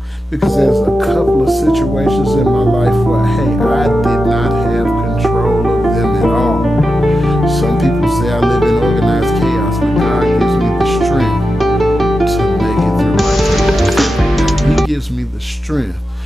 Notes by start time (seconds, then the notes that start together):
0.42 G3 G4
0.47 A#2 G3 D4 G4 A#4
0.53 D5
0.67 A4
0.87 G4
1.07 F4
1.27 G4
1.47 F4
1.67 E4
2.06 G4
2.26 A4
2.46 G4
2.66 F4
2.86 G4
3.06 E4
3.46 D4
3.60 A#3 A#4
3.65 F3 D4 G4 D5
3.71 F5
3.86 A4
4.05 G4
4.25 F4
4.45 G4
4.65 F4
4.85 E4
5.24 G4
5.44 A4
5.65 G4
5.84 F4
6.04 G4
6.21 A#3 E4 A#4 D5
6.64 D4
6.78 D3 D4
6.83 A2 F3 G4
6.89 A4
7.03 A4
7.23 G4
7.43 F4
7.63 G4
7.82 F4
8.03 E4
8.42 G4
8.62 A4
8.82 G4
9.02 F4
9.22 G4
9.42 E4
9.81 D4
9.96 F3 C4
10.01 A2 D4 G4
10.07 A4
10.21 A4
10.41 G4
10.61 F4
10.80 G4
11.01 F4
11.20 E4
11.60 G4
11.80 A4
12.00 G4
12.20 F4
12.39 G4
12.60 E4
12.77 F3 C4 D4
12.82 A4
12.99 D4
13.14 G3 G4
13.19 G1 D3 A#3 G4 A#4, closed hi-hat, crash, downlifter
13.25 D5
13.39 G1 A4, closed hi-hat
13.46 G1, closed hi-hat
13.52 closed hi-hat
13.58 G4, closed hi-hat
13.69 cross-stick
13.79 G2 F4, closed hi-hat
13.85 cross-stick, closed hi-hat
13.92 closed hi-hat
13.98 G4, snare, clap, closed hi-hat
14.19 G1 F4
14.38 E4, closed hi-hat
14.48 closed hi-hat
14.58 closed hi-hat
14.78 G1 G4, closed hi-hat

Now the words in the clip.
Because there's a couple of situations in my life where, hey, I did not have control of them at all. Some people say I live in organized chaos, but God gives me the strength to make it through my chaos every day. He gives me the strength